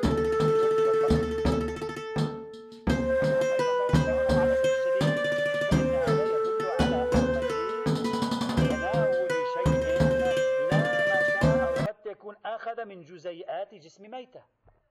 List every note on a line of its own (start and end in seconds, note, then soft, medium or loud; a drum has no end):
0.03 0.10 A4 medium
0.03 2.17 A4 loud
0.03 riq medium
0.03 frame drum medium
0.11 0.17 A4 soft
0.17 0.24 A4 medium
0.24 0.32 A4 soft
0.32 0.40 A4 medium
0.40 0.47 A4 soft
0.40 riq soft
0.40 frame drum medium
0.48 0.55 A4 soft
0.55 0.62 A4 soft
0.55 riq soft
0.63 0.70 A4 soft
0.71 0.78 A4 soft
0.78 0.84 A4 soft
0.85 0.93 A4 soft
0.93 1.00 A4 soft
1.01 1.08 A4 soft
1.08 1.15 A4 soft
1.08 riq medium
1.08 frame drum medium
1.15 1.22 A4 soft
1.23 1.31 A4 soft
1.31 1.38 A4 soft
1.38 1.45 A4 soft
1.45 1.51 A4 soft
1.45 riq medium
1.45 frame drum medium
1.52 1.60 A4 medium
1.61 1.68 A4 soft
1.68 1.76 A4 soft
1.76 1.81 A4 soft
1.81 1.89 A4 medium
1.89 1.96 A4 soft
1.96 3.14 A4 medium
2.16 riq medium
2.16 frame drum medium
2.53 riq soft
2.72 riq soft
2.87 3.41 C5 medium
2.87 3.62 C5 medium
2.87 riq medium
2.87 frame drum medium
3.22 riq soft
3.22 frame drum medium
3.41 3.65 C5 medium
3.41 riq soft
3.59 3.89 B4 medium
3.59 3.98 B4 medium
3.89 4.01 B4 medium
3.93 4.64 C5 medium
3.93 5.03 C5 loud
3.93 riq medium
3.93 frame drum medium
4.29 riq medium
4.29 frame drum medium
4.64 5.70 C5 medium
5.01 5.07 D5 medium
5.01 5.73 D5 loud
5.01 riq medium
5.01 frame drum medium
5.07 5.16 D5 medium
5.17 5.24 D5 medium
5.24 5.31 D5 medium
5.32 5.38 D5 medium
5.36 5.45 D5 soft
5.36 riq soft
5.46 5.54 D5 medium
5.54 5.61 D5 medium
5.54 riq soft
5.61 6.60 D5 medium
5.71 6.78 C5 medium
5.71 6.10 C5 loud
5.71 riq medium
5.71 frame drum medium
6.07 6.59 A4 medium
6.07 6.75 A4 medium
6.07 riq soft
6.07 frame drum medium
6.26 riq soft
6.44 riq soft
6.60 7.49 A4 medium
6.73 6.83 C5 medium
6.79 7.18 B4 medium
6.79 7.20 B4 medium
6.79 riq medium
6.79 frame drum medium
7.12 7.48 C5 medium
7.12 riq medium
7.12 frame drum medium
7.19 7.54 C5 medium
7.33 riq soft
7.42 8.04 B4 soft
7.50 8.67 A4 medium
7.50 8.22 A4 medium
7.69 riq soft
7.86 riq medium
7.86 frame drum medium
7.95 riq medium
8.04 8.64 B4 medium
8.04 riq medium
8.13 riq medium
8.22 riq medium
8.31 riq medium
8.41 riq medium
8.49 riq medium
8.57 8.64 C5 medium
8.57 8.66 C5 medium
8.57 riq medium
8.57 frame drum medium
8.61 8.73 B4 medium
8.61 8.70 C5 medium
8.61 9.59 D5 medium
8.70 9.36 C5 medium
8.70 9.32 C5 medium
8.93 riq soft
8.93 frame drum medium
9.12 riq soft
9.30 9.72 B4 medium
9.30 9.66 B4 medium
9.64 10.72 C5 loud
9.64 9.72 C5 medium
9.64 frame drum medium
9.72 9.81 C5 medium
9.81 9.89 C5 medium
9.89 9.96 C5 soft
9.96 10.02 C5 medium
9.96 riq medium
10.00 10.10 C5 soft
10.00 frame drum medium
10.11 10.19 C5 medium
10.19 10.25 C5 soft
10.25 10.36 C5 medium
10.31 10.71 D5 soft
10.37 11.41 C5 medium
10.70 11.44 D5 loud
10.70 10.79 D5 medium
10.70 riq soft
10.70 frame drum medium
10.79 10.84 D5 soft
10.85 10.93 D5 medium
10.93 10.98 D5 soft
10.99 11.06 D5 medium
11.07 11.14 D5 soft
11.07 riq soft
11.14 11.20 D5 soft
11.20 11.28 D5 soft
11.25 11.86 D5 medium
11.25 riq soft
11.41 11.86 C5 medium
11.41 11.81 C5 loud
11.41 riq soft
11.41 frame drum medium
11.76 11.86 E5 medium
11.76 11.86 E5 loud
11.76 riq soft
11.76 frame drum medium